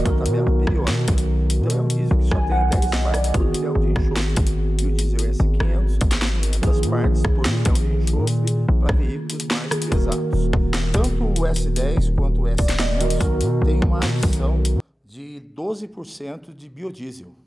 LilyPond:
<<
  \new Staff \with { instrumentName = "Tine electric piano" } { \time 4/4 \key ees \minor \tempo 4 = 146 << { r1 | r4. aes''8 fis''4 dis''8 d''8 | r1 | r1 |
r1 | r1 | r1 | r2 r8 d''8 ees''4 |
r1 | } \\ { <dis b fis' ais'>1~ | <dis b fis' ais'>1 | <ees ces' ges' aes'>1~ | <ees ces' ges' aes'>1 |
<ees bes f' aes'>1~ | <ees bes f' aes'>2.~ <ees bes f' aes'>8 <ees bes f' aes'>8 | <ees bes ges' bes'>1~ | <ees bes ges' bes'>2.~ <ees bes ges' bes'>8 <ees bes ges' bes'>8 |
<dis b fis' ais'>1 | } >> }
  \new Staff \with { instrumentName = "808-style bass" } { \clef bass \time 4/4 \key ees \minor b,,8 b,8 b,,8 b,,8 b,8 b,,4~ b,,16 b,16~ | b,4 b,,8 b,,4 b,,4. | aes,,8 r8 aes,,8 aes,,4 aes,,4.~ | aes,,4 aes,,8 aes,,4 aes,,4. |
bes,,8 bes,8 bes,,8 bes,,8 bes,8 bes,,4~ bes,,16 bes,16~ | bes,4 bes,,8 bes,,8 r2 | ees,,8 r8 ees,,8 ees,,4 ees,,4.~ | ees,,4 ees,,8 ees,,4 ees,,4. |
b,,8 b,8 b,,8 b,,8 b,8 b,,4~ b,,16 b,16 | }
  \new DrumStaff \with { instrumentName = "Drums" } \drummode { \time 4/4 <hh bd>8 hh8 r8 <bd ss>8 <hh sn>8 <hh bd>16 hh16 r8 hh8 | hh8 hh8 r8 <bd ss>8 r8 <hh bd>16 hh16 sn8 <hh ss>16 hh16 | <hh bd>8 hh8 r8 <bd ss>8 <hh sn>8 <hh bd>16 hh16 r8 hh8 | hh8 hh8 r8 ss8 r8 <hh bd>16 <hh sn>16 sn8 hh16 hh16 |
<hh bd>8 hh8 r8 <bd ss>8 <hh sn>8 <hh bd>16 hh16 r8 hh8 | hh8 hh8 r8 <bd ss>8 r8 hh16 hh16 sn8 <hh ss>16 hh16 | <hh bd>8 hh8 r8 bd8 <hh sn>8 <hh bd>16 hh16 r8 hh8 | hh8 hh8 r4 r8 <hh bd>16 <hh sn>16 sn8 hh16 hh16 |
<hh bd>8 hh8 r8 bd8 <hh sn>8 <hh bd>16 hh16 r8 hh8 | }
>>